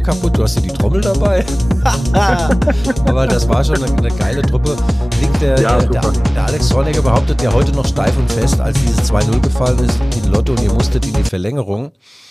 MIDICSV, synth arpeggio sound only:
0, 0, Header, 1, 2, 480
1, 0, Start_track
1, 0, Tempo, 454545
1, 1323, Time_signature, 4, 2, 24, 8
1, 11920, End_track
2, 0, Start_track
2, 0, Title_t, "Synth arpeggio sound"
2, 0, Program_c, 0, 84
2, 8, Note_on_c, 0, 46, 76
2, 76, Note_off_c, 0, 46, 0
2, 124, Note_on_c, 0, 54, 105
2, 197, Note_off_c, 0, 54, 0
2, 248, Note_on_c, 0, 46, 100
2, 316, Note_off_c, 0, 46, 0
2, 363, Note_on_c, 0, 49, 103
2, 474, Note_off_c, 0, 49, 0
2, 488, Note_on_c, 0, 47, 75
2, 529, Note_off_c, 0, 47, 0
2, 603, Note_on_c, 0, 49, 79
2, 677, Note_off_c, 0, 49, 0
2, 728, Note_on_c, 0, 49, 99
2, 796, Note_off_c, 0, 49, 0
2, 843, Note_on_c, 0, 46, 84
2, 917, Note_off_c, 0, 46, 0
2, 968, Note_on_c, 0, 54, 96
2, 1036, Note_off_c, 0, 54, 0
2, 1083, Note_on_c, 0, 46, 100
2, 1157, Note_off_c, 0, 46, 0
2, 1207, Note_on_c, 0, 49, 99
2, 1310, Note_off_c, 0, 49, 0
2, 1323, Note_on_c, 0, 47, 84
2, 1368, Note_off_c, 0, 47, 0
2, 1448, Note_on_c, 0, 49, 78
2, 1517, Note_off_c, 0, 49, 0
2, 1563, Note_on_c, 0, 49, 103
2, 1637, Note_off_c, 0, 49, 0
2, 1688, Note_on_c, 0, 46, 77
2, 1756, Note_off_c, 0, 46, 0
2, 1803, Note_on_c, 0, 54, 102
2, 1877, Note_off_c, 0, 54, 0
2, 1928, Note_on_c, 0, 46, 101
2, 1996, Note_off_c, 0, 46, 0
2, 2043, Note_on_c, 0, 49, 103
2, 2154, Note_off_c, 0, 49, 0
2, 2167, Note_on_c, 0, 47, 76
2, 2209, Note_off_c, 0, 47, 0
2, 2283, Note_on_c, 0, 49, 83
2, 2357, Note_off_c, 0, 49, 0
2, 2407, Note_on_c, 0, 49, 100
2, 2476, Note_off_c, 0, 49, 0
2, 2523, Note_on_c, 0, 46, 78
2, 2597, Note_off_c, 0, 46, 0
2, 2647, Note_on_c, 0, 54, 102
2, 2716, Note_off_c, 0, 54, 0
2, 2763, Note_on_c, 0, 46, 106
2, 2837, Note_off_c, 0, 46, 0
2, 2887, Note_on_c, 0, 49, 101
2, 2990, Note_off_c, 0, 49, 0
2, 3003, Note_on_c, 0, 47, 74
2, 3047, Note_off_c, 0, 47, 0
2, 3127, Note_on_c, 0, 49, 75
2, 3196, Note_off_c, 0, 49, 0
2, 3242, Note_on_c, 0, 49, 106
2, 3317, Note_off_c, 0, 49, 0
2, 3367, Note_on_c, 0, 46, 76
2, 3436, Note_off_c, 0, 46, 0
2, 3481, Note_on_c, 0, 54, 104
2, 3556, Note_off_c, 0, 54, 0
2, 3607, Note_on_c, 0, 46, 105
2, 3676, Note_off_c, 0, 46, 0
2, 3722, Note_on_c, 0, 49, 105
2, 3834, Note_off_c, 0, 49, 0
2, 3846, Note_on_c, 0, 47, 78
2, 3888, Note_off_c, 0, 47, 0
2, 3962, Note_on_c, 0, 49, 79
2, 4037, Note_off_c, 0, 49, 0
2, 4088, Note_on_c, 0, 49, 102
2, 4156, Note_off_c, 0, 49, 0
2, 4203, Note_on_c, 0, 46, 84
2, 4277, Note_off_c, 0, 46, 0
2, 4328, Note_on_c, 0, 54, 101
2, 4396, Note_off_c, 0, 54, 0
2, 4442, Note_on_c, 0, 54, 75
2, 4554, Note_off_c, 0, 54, 0
2, 4568, Note_on_c, 0, 44, 74
2, 4671, Note_off_c, 0, 44, 0
2, 4684, Note_on_c, 0, 49, 103
2, 4794, Note_off_c, 0, 49, 0
2, 4808, Note_on_c, 0, 47, 75
2, 4910, Note_off_c, 0, 47, 0
2, 4923, Note_on_c, 0, 46, 76
2, 5034, Note_off_c, 0, 46, 0
2, 5048, Note_on_c, 0, 58, 74
2, 5089, Note_off_c, 0, 58, 0
2, 5163, Note_on_c, 0, 46, 84
2, 5237, Note_off_c, 0, 46, 0
2, 5287, Note_on_c, 0, 47, 105
2, 5356, Note_off_c, 0, 47, 0
2, 5403, Note_on_c, 0, 46, 109
2, 5477, Note_off_c, 0, 46, 0
2, 5528, Note_on_c, 0, 49, 102
2, 5630, Note_off_c, 0, 49, 0
2, 5644, Note_on_c, 0, 47, 85
2, 5688, Note_off_c, 0, 47, 0
2, 5768, Note_on_c, 0, 49, 75
2, 5836, Note_off_c, 0, 49, 0
2, 5884, Note_on_c, 0, 49, 103
2, 5957, Note_off_c, 0, 49, 0
2, 6009, Note_on_c, 0, 46, 79
2, 6077, Note_off_c, 0, 46, 0
2, 6124, Note_on_c, 0, 47, 102
2, 6198, Note_off_c, 0, 47, 0
2, 6248, Note_on_c, 0, 46, 103
2, 6317, Note_off_c, 0, 46, 0
2, 6364, Note_on_c, 0, 49, 104
2, 6474, Note_off_c, 0, 49, 0
2, 6489, Note_on_c, 0, 47, 75
2, 6529, Note_off_c, 0, 47, 0
2, 6603, Note_on_c, 0, 49, 86
2, 6677, Note_off_c, 0, 49, 0
2, 6728, Note_on_c, 0, 49, 101
2, 6796, Note_off_c, 0, 49, 0
2, 6843, Note_on_c, 0, 46, 75
2, 6917, Note_off_c, 0, 46, 0
2, 6969, Note_on_c, 0, 47, 98
2, 7037, Note_off_c, 0, 47, 0
2, 7083, Note_on_c, 0, 46, 105
2, 7157, Note_off_c, 0, 46, 0
2, 7208, Note_on_c, 0, 49, 103
2, 7310, Note_off_c, 0, 49, 0
2, 7323, Note_on_c, 0, 47, 82
2, 7368, Note_off_c, 0, 47, 0
2, 7447, Note_on_c, 0, 49, 80
2, 7516, Note_off_c, 0, 49, 0
2, 7561, Note_on_c, 0, 49, 105
2, 7636, Note_off_c, 0, 49, 0
2, 7688, Note_on_c, 0, 46, 74
2, 7756, Note_off_c, 0, 46, 0
2, 7802, Note_on_c, 0, 47, 107
2, 7877, Note_off_c, 0, 47, 0
2, 7927, Note_on_c, 0, 46, 103
2, 7996, Note_off_c, 0, 46, 0
2, 8043, Note_on_c, 0, 49, 104
2, 8154, Note_off_c, 0, 49, 0
2, 8168, Note_on_c, 0, 47, 75
2, 8209, Note_off_c, 0, 47, 0
2, 8283, Note_on_c, 0, 49, 78
2, 8357, Note_off_c, 0, 49, 0
2, 8407, Note_on_c, 0, 49, 101
2, 8476, Note_off_c, 0, 49, 0
2, 8522, Note_on_c, 0, 46, 89
2, 8596, Note_off_c, 0, 46, 0
2, 8646, Note_on_c, 0, 47, 102
2, 8716, Note_off_c, 0, 47, 0
2, 8762, Note_on_c, 0, 46, 102
2, 8836, Note_off_c, 0, 46, 0
2, 8887, Note_on_c, 0, 49, 99
2, 8990, Note_off_c, 0, 49, 0
2, 9002, Note_on_c, 0, 47, 86
2, 9047, Note_off_c, 0, 47, 0
2, 9128, Note_on_c, 0, 49, 79
2, 9197, Note_off_c, 0, 49, 0
2, 9242, Note_on_c, 0, 49, 107
2, 9317, Note_off_c, 0, 49, 0
2, 9367, Note_on_c, 0, 46, 81
2, 9436, Note_off_c, 0, 46, 0
2, 9483, Note_on_c, 0, 47, 104
2, 9557, Note_off_c, 0, 47, 0
2, 9607, Note_on_c, 0, 46, 101
2, 9676, Note_off_c, 0, 46, 0
2, 9722, Note_on_c, 0, 49, 105
2, 9834, Note_off_c, 0, 49, 0
2, 9847, Note_on_c, 0, 47, 79
2, 9889, Note_off_c, 0, 47, 0
2, 9963, Note_on_c, 0, 49, 84
2, 10037, Note_off_c, 0, 49, 0
2, 10087, Note_on_c, 0, 49, 106
2, 10156, Note_off_c, 0, 49, 0
2, 10203, Note_on_c, 0, 46, 76
2, 10277, Note_off_c, 0, 46, 0
2, 10327, Note_on_c, 0, 47, 100
2, 10396, Note_off_c, 0, 47, 0
2, 10443, Note_on_c, 0, 46, 104
2, 10517, Note_off_c, 0, 46, 0
2, 10567, Note_on_c, 0, 49, 105
2, 10670, Note_off_c, 0, 49, 0
2, 10683, Note_on_c, 0, 47, 75
2, 10727, Note_off_c, 0, 47, 0
2, 10808, Note_on_c, 0, 49, 74
2, 10876, Note_off_c, 0, 49, 0
2, 10923, Note_on_c, 0, 49, 103
2, 10997, Note_off_c, 0, 49, 0
2, 11048, Note_on_c, 0, 46, 80
2, 11116, Note_off_c, 0, 46, 0
2, 11164, Note_on_c, 0, 47, 107
2, 11237, Note_off_c, 0, 47, 0
2, 11288, Note_on_c, 0, 46, 102
2, 11356, Note_off_c, 0, 46, 0
2, 11403, Note_on_c, 0, 49, 101
2, 11514, Note_off_c, 0, 49, 0
2, 11528, Note_on_c, 0, 47, 80
2, 11569, Note_off_c, 0, 47, 0
2, 11643, Note_on_c, 0, 49, 80
2, 11717, Note_off_c, 0, 49, 0
2, 11768, Note_on_c, 0, 49, 105
2, 11836, Note_off_c, 0, 49, 0
2, 11883, Note_on_c, 0, 46, 83
2, 11920, Note_off_c, 0, 46, 0
2, 11920, End_track
0, 0, End_of_file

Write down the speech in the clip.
kaputt? Du hast ja die Trommel dabei. Aber das war schon eine, eine geile Truppe. Nick, der, Ja, äh, der, der Alex Zorniger behauptet ja heute noch steif und fest, als dieses 2-0 gefallen ist in Lotto und ihr musstet in die Verlängerung,